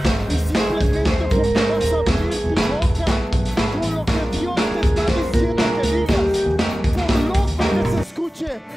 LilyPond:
<<
  \new Staff \with { instrumentName = "Tonewheel organ" } { \time 4/4 \key aes \major \tempo 4 = 119 r4 aes'4 c''8 bes'4. | gis'4 r2. | r4 aes'4 c''8 bes'4. | g'4 r2. | }
  \new Staff \with { instrumentName = "Clean electric guitar" } { \time 4/4 \key aes \major r4 <ees' aes' c''>16 r4. r16 <ees' aes' c''>16 r8. | r4 <e' gis' b'>16 r4. r16 <e' gis' b'>16 r8. | r4 <d' aes' bes'>16 r4. r16 <d' aes' bes'>16 r8. | r4 <ees' g' bes'>16 r4. r16 <ees' g' bes'>16 r8. | }
  \new Staff \with { instrumentName = "Upright piano" } { \time 4/4 \key aes \major <c' ees' aes' c''>8. r16 <c' ees' aes' c''>8. r16 <c' ees' aes' c''>8. r16 <c' ees' aes' c''>8. r16 | <b e' gis' b'>8. r16 <b e' gis' b'>8. r16 <b e' gis' b'>8. r16 <b e' gis' b'>8. r16 | <d' f' aes' bes'>8. r16 <d' f' aes' bes'>8. r16 <d' f' aes' bes'>8. r16 <des' d' f' aes' bes'>8. r16 | <bes ees' g' aes' bes'>8. r16 <bes ees' g' bes'>8. r16 <bes ees' g' bes'>8. r16 <bes ees' g' aes' bes'>8. r16 | }
  \new Staff \with { instrumentName = "Upright piano" } { \clef bass \time 4/4 \key aes \major aes,4. r2 r8 | e4. r2 r8 | bes,4. r2 r8 | ees4. r2 r8 | }
  \new Staff \with { instrumentName = "Fingered electric bass" } { \clef bass \time 4/4 \key aes \major aes,,8 ees,8 r8 des,8 ees,8 aes,4 ees,,8 | e,,8 r16 e,,16 ges,,8 e,,8 r8 b,,8 gis,,8 a,,8 | bes,,8 f,8 r8 ees,8 f,8 bes,4 d,8 | ees,8 r16 ees,16 f,8 ees,8 bes,8 r16 ees,8 g,16 g,,8 | }
  \new DrumStaff \with { instrumentName = "Drums" } \drummode { \time 4/4 <hh bd sn>8 hh8 <hh sn>8 <hh bd>16 hh16 <hh bd sn>8 <hh bd>16 hh16 <hh sn>8 hh8 | <hh bd sn>8 hh8 <hh sn>8 <hh bd>16 hh16 <hh bd sn>8 <hh bd>16 hh16 <hh sn>8 hh8 | <hh bd sn>8 hh8 <hh sn>8 <hh bd>16 <hh sn>16 <hh bd sn>8 <hh bd>8 <hh sn>8 hh8 | <hh bd sn>8 hh8 <hh sn>8 <hh bd>16 sn16 <hh bd sn>8 <hh bd>16 hh16 sn8 toml16 tomfh16 | }
>>